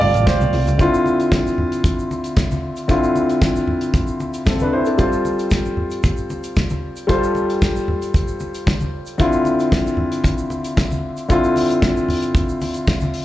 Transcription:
Already playing: C3 G3 A3 C4 F4 F5 G5 A5
0.00 G1 D5, open hi-hat, muted conga
0.14 A1, closed hi-hat, shaker
0.26 C5, kick, snare, closed hi-hat, high conga, shaker
0.41 B1, high conga, shaker
0.53 C2, open hi-hat
0.67 C#2, closed hi-hat, shaker
0.78 D3 C4 E4 F4, kick, closed hi-hat, shaker
0.94 shaker
1.06 muted conga, shaker
1.20 closed hi-hat, shaker
1.32 kick, snare, closed hi-hat, high conga, shaker
1.47 shaker
1.58 muted conga, low conga
1.72 closed hi-hat, shaker
1.84 kick, closed hi-hat, muted conga, low conga, shaker
1.99 shaker
2.11 muted conga, shaker
2.24 closed hi-hat, shaker
2.37 kick, snare, closed hi-hat, high conga, shaker
2.51 high conga, shaker
2.76 closed hi-hat, shaker
2.88 D3 C4 E4 F4, kick, closed hi-hat, shaker
3.04 shaker
3.16 muted conga, shaker
3.29 closed hi-hat, shaker
3.42 kick, snare, closed hi-hat, high conga, shaker
3.56 shaker
3.67 low conga
3.81 closed hi-hat, shaker
3.94 kick, closed hi-hat, muted conga, low conga, shaker
4.07 shaker
4.20 muted conga, shaker
4.34 closed hi-hat, shaker
4.46 C4 A4, kick, snare, closed hi-hat, high conga, shaker
4.59 D4 B4, high conga, shaker
4.73 E4 C5
4.85 C4 A4, closed hi-hat, shaker
4.98 G3 F4 A4 C5, kick, closed hi-hat, shaker
5.13 shaker
5.25 muted conga, shaker
5.39 closed hi-hat, shaker
5.51 kick, snare, closed hi-hat, high conga, shaker
5.65 shaker
5.77 low conga
5.91 closed hi-hat, shaker
6.03 kick, closed hi-hat, muted conga, low conga, shaker
6.17 shaker
6.30 muted conga, shaker
6.44 closed hi-hat, shaker
6.56 kick, snare, closed hi-hat, high conga, shaker
6.70 high conga, shaker
6.96 closed hi-hat, shaker
7.07 G3 F4 A4 C5, kick, closed hi-hat, shaker
7.23 shaker
7.35 muted conga, shaker
7.50 closed hi-hat, shaker
7.62 kick, snare, closed hi-hat, high conga, shaker
7.76 shaker
7.88 low conga
8.02 closed hi-hat, shaker
8.14 kick, closed hi-hat, muted conga, low conga, shaker
8.28 shaker
8.40 muted conga, shaker
8.54 closed hi-hat, shaker
8.66 kick, snare, closed hi-hat, high conga, shaker
8.80 high conga, shaker
9.06 closed hi-hat, shaker
9.18 D3 C4 E4 F4, kick, closed hi-hat, shaker
9.33 shaker
9.45 muted conga, shaker
9.60 closed hi-hat, shaker
9.72 kick, snare, closed hi-hat, high conga, shaker
9.87 shaker
9.97 low conga
10.12 closed hi-hat, shaker
10.24 kick, closed hi-hat, muted conga, low conga, shaker
10.38 shaker
10.50 muted conga, shaker
10.64 closed hi-hat, shaker
10.77 kick, snare, closed hi-hat, high conga, shaker
10.91 high conga, shaker
11.17 closed hi-hat, shaker
11.28 D3 C4 E4 F4, kick, closed hi-hat, shaker
11.44 shaker
11.56 open hi-hat, muted conga, shaker
11.70 closed hi-hat, shaker
11.82 kick, snare, closed hi-hat, high conga, shaker
11.97 shaker
12.08 open hi-hat, muted conga, low conga
12.22 closed hi-hat, shaker
12.35 kick, closed hi-hat, muted conga, low conga, shaker
12.49 shaker
12.61 open hi-hat, muted conga, shaker
12.74 closed hi-hat, shaker
12.87 kick, snare, closed hi-hat, high conga, shaker
13.00 high conga, shaker
13.14 open hi-hat

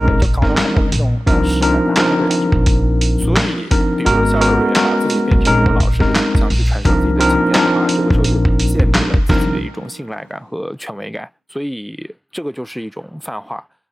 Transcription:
Already playing: A#1 G#3 C4 C#4 D#4 A#4
0.08 kick
0.22 kick, closed hi-hat
0.42 G#1 G#3 C4 C#4 D#4 A#4, kick, snare
0.57 snare, clap, closed hi-hat
0.77 kick
0.92 A#1, closed hi-hat
1.26 C2 F3 C4 D4 D#4 A#4, kick, closed hi-hat
1.62 F3 C4 D4 D#4 A#4, closed hi-hat
1.96 F3 C4 D4 D#4 A#4, snare, clap, closed hi-hat
2.31 closed hi-hat
2.52 A#1, kick
2.66 kick, closed hi-hat
3.01 closed hi-hat
3.22 A#1
3.36 snare, clap, closed hi-hat
3.71 F3 C4 D4 D#4 A#4, kick, closed hi-hat
4.05 G#1 G#3 B3 C#4 F#4 A#4, closed hi-hat
4.40 G#3 B3 C#4 F#4 A#4, closed hi-hat
4.75 G#3 B3 C#4 F#4 A#4, snare, clap, closed hi-hat
5.10 closed hi-hat
5.31 B1, kick
5.45 A#1 G#3 C4 C#4 D#4 A#4, closed hi-hat
5.66 kick
5.80 kick, closed hi-hat
6.00 G#1 G#3 C4 C#4 D#4 A#4, kick, snare
6.15 snare, clap, closed hi-hat
6.35 kick
6.50 A#1, open hi-hat
6.85 C2 F3 C4 D4 D#4 A#4, kick, closed hi-hat
7.19 F3 C4 D4 D#4 A#4, closed hi-hat
7.53 F3 C4 D4 D#4 A#4, snare, clap, closed hi-hat
7.89 closed hi-hat
8.10 A#1, kick
8.24 closed hi-hat
8.45 kick
8.59 closed hi-hat
8.79 A#1, kick
8.94 snare, clap, closed hi-hat
9.14 kick
9.29 C2 F3 C4 D4 D#4 A#4, kick, snare

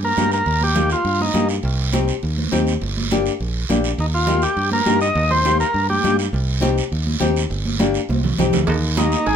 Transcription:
Already playing: G2
0.03 A#4, high conga
0.17 G2 A#3 D#4 G4, high conga, short guiro
0.32 A#4, short guiro
0.46 D#2, high conga, long guiro
0.61 G4, high conga
0.75 A#3 D#4 G4, high conga, short guiro
0.90 F4, short guiro
1.05 G2, high conga, long guiro
1.20 D#4, high conga
1.33 G2 A#3 D#4 G4, high conga, short guiro
1.49 short guiro
1.63 C2, high conga, long guiro
1.92 C4 D#4 G4, high conga, short guiro
2.08 short guiro
2.23 D#2, high conga, long guiro
2.38 high conga
2.52 D#2 C4 D#4 G4, high conga, short guiro
2.67 short guiro
2.82 G1, high conga, long guiro
2.97 high conga
3.11 A#3 D4 G4, high conga, short guiro
3.26 short guiro
3.40 A#1, high conga, long guiro
3.69 A#1 A#3 D4 G4, high conga, short guiro
3.84 short guiro
3.98 D#2 D#4, high conga, long guiro
4.14 F4
4.27 A#3 D#4 G4, high conga, short guiro
4.42 G4, short guiro
4.57 G2, high conga, long guiro
4.71 A#4, high conga
4.85 G2 A#3 D#4 G4, high conga, short guiro
5.01 D#5, short guiro
5.15 D#2, high conga, long guiro
5.31 C5, high conga
5.45 A#3 D#4 G4, high conga, short guiro
5.60 A#4, short guiro
5.74 G2, high conga, long guiro
5.89 G4, high conga
6.03 G2 A#3 D#4 G4, high conga, short guiro
6.19 short guiro
6.33 C2, high conga, long guiro
6.60 C4 D#4 G4, high conga, short guiro
6.78 short guiro
6.92 D#2, high conga, long guiro
7.06 high conga
7.20 D#2 C4 D#4 G4, high conga, short guiro
7.36 short guiro
7.50 G1, high conga, long guiro
7.65 high conga
7.79 A#3 D4 G4, high conga, short guiro
7.94 short guiro
8.09 C2, high conga, long guiro
8.24 low conga
8.38 C2 C4 D#4 G4, low conga, short guiro
8.53 D2, low conga, short guiro
8.67 D#2, cowbell, high conga, long guiro
8.97 A#3 D#4 G4, high conga, short guiro
9.12 short guiro
9.26 G#1 D#4 G#4, cowbell, high conga, long guiro

